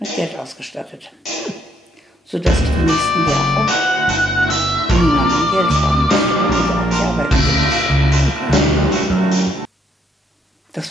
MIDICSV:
0, 0, Header, 1, 5, 480
1, 0, Start_track
1, 0, Tempo, 805369
1, 26, Time_signature, 6, 3, 24, 8
1, 5753, End_track
2, 0, Start_track
2, 0, Title_t, "Lead electric guitar"
2, 0, Program_c, 0, 29
2, 1724, Note_on_c, 0, 74, 71
2, 1958, Note_off_c, 0, 74, 0
2, 1965, Note_on_c, 0, 74, 72
2, 2183, Note_off_c, 0, 74, 0
2, 2208, Note_on_c, 0, 78, 92
2, 2680, Note_off_c, 0, 78, 0
2, 2682, Note_on_c, 0, 76, 78
2, 2923, Note_on_c, 0, 74, 77
2, 2925, Note_off_c, 0, 76, 0
2, 4093, Note_off_c, 0, 74, 0
2, 5753, End_track
3, 0, Start_track
3, 0, Title_t, "Clean electric guitar"
3, 0, Program_c, 1, 27
3, 1461, Note_on_c, 1, 38, 77
3, 1464, Note_on_c, 1, 45, 86
3, 1468, Note_on_c, 1, 50, 81
3, 1471, Note_on_c, 1, 57, 91
3, 1472, Note_on_c, 1, 66, 100
3, 1697, Note_off_c, 1, 66, 0
3, 1704, Note_off_c, 1, 57, 0
3, 1704, Note_on_c, 1, 66, 59
3, 1710, Note_off_c, 1, 50, 0
3, 1711, Note_on_c, 1, 57, 61
3, 1717, Note_on_c, 1, 50, 52
3, 1947, Note_off_c, 1, 38, 0
3, 1949, Note_off_c, 1, 45, 0
3, 2182, Note_off_c, 1, 66, 0
3, 2183, Note_off_c, 1, 57, 0
3, 2187, Note_off_c, 1, 50, 0
3, 2189, Note_on_c, 1, 66, 78
3, 2191, Note_on_c, 1, 57, 74
3, 2194, Note_on_c, 1, 50, 74
3, 2197, Note_on_c, 1, 38, 65
3, 2197, Note_on_c, 1, 45, 68
3, 2419, Note_off_c, 1, 45, 0
3, 2425, Note_off_c, 1, 50, 0
3, 2426, Note_on_c, 1, 45, 68
3, 2431, Note_off_c, 1, 57, 0
3, 2432, Note_off_c, 1, 66, 0
3, 2432, Note_on_c, 1, 50, 72
3, 2438, Note_on_c, 1, 57, 78
3, 2439, Note_on_c, 1, 66, 74
3, 2658, Note_off_c, 1, 66, 0
3, 2665, Note_on_c, 1, 66, 72
3, 2666, Note_off_c, 1, 57, 0
3, 2671, Note_off_c, 1, 50, 0
3, 2673, Note_on_c, 1, 57, 57
3, 2676, Note_off_c, 1, 38, 0
3, 2678, Note_on_c, 1, 50, 56
3, 2895, Note_off_c, 1, 66, 0
3, 2896, Note_off_c, 1, 45, 0
3, 2899, Note_off_c, 1, 57, 0
3, 2901, Note_off_c, 1, 50, 0
3, 2911, Note_on_c, 1, 46, 90
3, 2915, Note_on_c, 1, 53, 85
3, 2916, Note_on_c, 1, 58, 88
3, 2919, Note_on_c, 1, 65, 94
3, 2920, Note_on_c, 1, 62, 94
3, 2926, Note_on_c, 1, 70, 91
3, 3145, Note_off_c, 1, 70, 0
3, 3151, Note_off_c, 1, 65, 0
3, 3152, Note_on_c, 1, 70, 68
3, 3155, Note_off_c, 1, 62, 0
3, 3158, Note_off_c, 1, 58, 0
3, 3159, Note_on_c, 1, 65, 57
3, 3162, Note_on_c, 1, 62, 53
3, 3165, Note_on_c, 1, 58, 56
3, 3392, Note_off_c, 1, 46, 0
3, 3394, Note_off_c, 1, 53, 0
3, 3625, Note_off_c, 1, 70, 0
3, 3630, Note_off_c, 1, 62, 0
3, 3630, Note_off_c, 1, 65, 0
3, 3631, Note_off_c, 1, 58, 0
3, 3632, Note_on_c, 1, 70, 87
3, 3637, Note_on_c, 1, 62, 72
3, 3637, Note_on_c, 1, 65, 78
3, 3638, Note_on_c, 1, 58, 75
3, 3642, Note_on_c, 1, 46, 72
3, 3642, Note_on_c, 1, 53, 73
3, 3865, Note_off_c, 1, 58, 0
3, 3870, Note_off_c, 1, 62, 0
3, 3872, Note_on_c, 1, 58, 68
3, 3877, Note_off_c, 1, 65, 0
3, 3877, Note_on_c, 1, 62, 72
3, 3878, Note_off_c, 1, 70, 0
3, 3884, Note_on_c, 1, 65, 69
3, 3885, Note_on_c, 1, 70, 77
3, 4109, Note_off_c, 1, 70, 0
3, 4115, Note_off_c, 1, 65, 0
3, 4116, Note_on_c, 1, 70, 73
3, 4117, Note_off_c, 1, 46, 0
3, 4117, Note_off_c, 1, 53, 0
3, 4119, Note_off_c, 1, 62, 0
3, 4121, Note_off_c, 1, 58, 0
3, 4123, Note_on_c, 1, 65, 68
3, 4126, Note_on_c, 1, 62, 62
3, 4128, Note_on_c, 1, 58, 53
3, 4339, Note_off_c, 1, 70, 0
3, 4343, Note_off_c, 1, 65, 0
3, 4344, Note_off_c, 1, 62, 0
3, 4345, Note_off_c, 1, 58, 0
3, 4349, Note_on_c, 1, 38, 94
3, 4357, Note_on_c, 1, 45, 89
3, 4358, Note_on_c, 1, 50, 92
3, 4361, Note_on_c, 1, 57, 100
3, 4364, Note_on_c, 1, 66, 97
3, 4584, Note_off_c, 1, 66, 0
3, 4589, Note_off_c, 1, 57, 0
3, 4591, Note_on_c, 1, 66, 65
3, 4596, Note_on_c, 1, 57, 53
3, 4821, Note_off_c, 1, 45, 0
3, 4828, Note_off_c, 1, 50, 0
3, 4829, Note_off_c, 1, 38, 0
3, 4829, Note_on_c, 1, 45, 64
3, 4834, Note_off_c, 1, 57, 0
3, 4835, Note_on_c, 1, 50, 73
3, 4836, Note_off_c, 1, 66, 0
3, 4841, Note_on_c, 1, 57, 73
3, 4843, Note_on_c, 1, 66, 77
3, 5065, Note_off_c, 1, 66, 0
3, 5066, Note_off_c, 1, 57, 0
3, 5069, Note_off_c, 1, 50, 0
3, 5073, Note_off_c, 1, 45, 0
3, 5073, Note_on_c, 1, 57, 72
3, 5073, Note_on_c, 1, 66, 81
3, 5077, Note_on_c, 1, 50, 71
3, 5080, Note_on_c, 1, 45, 66
3, 5082, Note_on_c, 1, 38, 70
3, 5305, Note_off_c, 1, 45, 0
3, 5309, Note_off_c, 1, 50, 0
3, 5312, Note_on_c, 1, 45, 75
3, 5314, Note_off_c, 1, 57, 0
3, 5316, Note_on_c, 1, 50, 68
3, 5317, Note_off_c, 1, 66, 0
3, 5321, Note_on_c, 1, 57, 76
3, 5324, Note_on_c, 1, 66, 77
3, 5554, Note_off_c, 1, 38, 0
3, 5753, Note_off_c, 1, 45, 0
3, 5753, Note_off_c, 1, 50, 0
3, 5753, Note_off_c, 1, 57, 0
3, 5753, Note_off_c, 1, 66, 0
3, 5753, End_track
4, 0, Start_track
4, 0, Title_t, "Picked electric bass"
4, 0, Program_c, 2, 34
4, 1468, Note_on_c, 2, 26, 70
4, 1675, Note_off_c, 2, 26, 0
4, 1948, Note_on_c, 2, 30, 86
4, 2155, Note_off_c, 2, 30, 0
4, 2429, Note_on_c, 2, 31, 83
4, 2841, Note_off_c, 2, 31, 0
4, 2918, Note_on_c, 2, 34, 77
4, 3121, Note_off_c, 2, 34, 0
4, 3397, Note_on_c, 2, 38, 85
4, 3600, Note_off_c, 2, 38, 0
4, 3870, Note_on_c, 2, 34, 100
4, 4281, Note_off_c, 2, 34, 0
4, 4359, Note_on_c, 2, 38, 83
4, 4561, Note_off_c, 2, 38, 0
4, 4707, Note_on_c, 2, 37, 73
4, 4913, Note_off_c, 2, 37, 0
4, 5062, Note_on_c, 2, 38, 92
4, 5270, Note_off_c, 2, 38, 0
4, 5423, Note_on_c, 2, 42, 81
4, 5630, Note_off_c, 2, 42, 0
4, 5753, End_track
5, 0, Start_track
5, 0, Title_t, "Drums"
5, 29, Note_on_c, 9, 42, 49
5, 89, Note_off_c, 9, 42, 0
5, 748, Note_on_c, 9, 42, 58
5, 808, Note_off_c, 9, 42, 0
5, 1468, Note_on_c, 9, 42, 66
5, 1470, Note_on_c, 9, 36, 99
5, 1527, Note_off_c, 9, 42, 0
5, 1529, Note_off_c, 9, 36, 0
5, 1715, Note_on_c, 9, 42, 56
5, 1775, Note_off_c, 9, 42, 0
5, 1953, Note_on_c, 9, 42, 59
5, 2012, Note_off_c, 9, 42, 0
5, 2191, Note_on_c, 9, 42, 88
5, 2251, Note_off_c, 9, 42, 0
5, 2437, Note_on_c, 9, 42, 61
5, 2496, Note_off_c, 9, 42, 0
5, 2682, Note_on_c, 9, 42, 64
5, 2742, Note_off_c, 9, 42, 0
5, 2918, Note_on_c, 9, 36, 90
5, 2918, Note_on_c, 9, 42, 72
5, 2978, Note_off_c, 9, 36, 0
5, 2978, Note_off_c, 9, 42, 0
5, 3155, Note_on_c, 9, 42, 58
5, 3215, Note_off_c, 9, 42, 0
5, 3400, Note_on_c, 9, 42, 57
5, 3460, Note_off_c, 9, 42, 0
5, 3639, Note_on_c, 9, 42, 78
5, 3642, Note_on_c, 9, 38, 104
5, 3699, Note_off_c, 9, 42, 0
5, 3702, Note_off_c, 9, 38, 0
5, 3885, Note_on_c, 9, 42, 54
5, 3945, Note_off_c, 9, 42, 0
5, 4120, Note_on_c, 9, 42, 52
5, 4180, Note_off_c, 9, 42, 0
5, 4358, Note_on_c, 9, 36, 99
5, 4358, Note_on_c, 9, 49, 88
5, 4417, Note_off_c, 9, 36, 0
5, 4418, Note_off_c, 9, 49, 0
5, 4597, Note_on_c, 9, 42, 58
5, 4656, Note_off_c, 9, 42, 0
5, 4839, Note_on_c, 9, 42, 60
5, 4899, Note_off_c, 9, 42, 0
5, 5082, Note_on_c, 9, 42, 86
5, 5085, Note_on_c, 9, 38, 104
5, 5141, Note_off_c, 9, 42, 0
5, 5144, Note_off_c, 9, 38, 0
5, 5316, Note_on_c, 9, 42, 59
5, 5375, Note_off_c, 9, 42, 0
5, 5552, Note_on_c, 9, 42, 58
5, 5611, Note_off_c, 9, 42, 0
5, 5753, End_track
0, 0, End_of_file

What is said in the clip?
mit Geld ausgestattet, sodass ich die nächsten Jahre niemanden um Geld fragen musste und auch nicht arbeiten gehen musste. Okay. Das